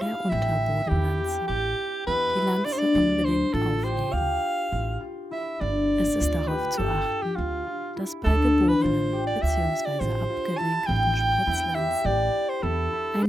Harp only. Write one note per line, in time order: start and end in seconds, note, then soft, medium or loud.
0.00 0.50 D4 medium
0.00 0.90 E4 medium
0.00 1.19 G4 medium
0.31 3.31 C4 medium
0.90 2.07 E4 medium
1.19 1.48 G4 medium
1.48 3.83 G4 medium
2.07 2.36 E4 medium
2.36 3.60 E4 medium
2.65 2.95 D4 medium
2.95 5.59 D4 medium
3.54 4.71 F4 medium
3.83 4.12 G4 medium
4.12 6.47 G4 medium
4.72 5.00 F4 medium
5.01 5.37 F4 medium
5.31 6.26 E4 medium
5.60 8.25 D4 medium
6.20 7.37 F4 medium
6.49 6.78 G4 medium
6.78 9.12 G4 medium
7.37 7.66 F4 medium
7.67 8.02 F4 medium
7.96 8.90 E4 medium
8.25 11.05 D4 medium
8.84 10.00 F4 medium
9.13 9.41 G4 medium
9.42 11.75 G4 medium
10.00 10.29 F4 medium
10.30 10.65 F4 medium
10.59 11.46 E4 medium
10.88 13.26 C4 medium
11.46 12.62 E4 medium
11.76 12.04 G4 medium
12.04 13.26 G4 medium
12.63 12.92 E4 medium
12.92 13.26 E4 medium
13.21 13.26 D4 medium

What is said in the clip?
der Unterbodenlanze die Lanze unbedingt auflegen. Es ist darauf zu achten, dass bei gebogenen bzw. abgewinkelten Spritzlanzen ein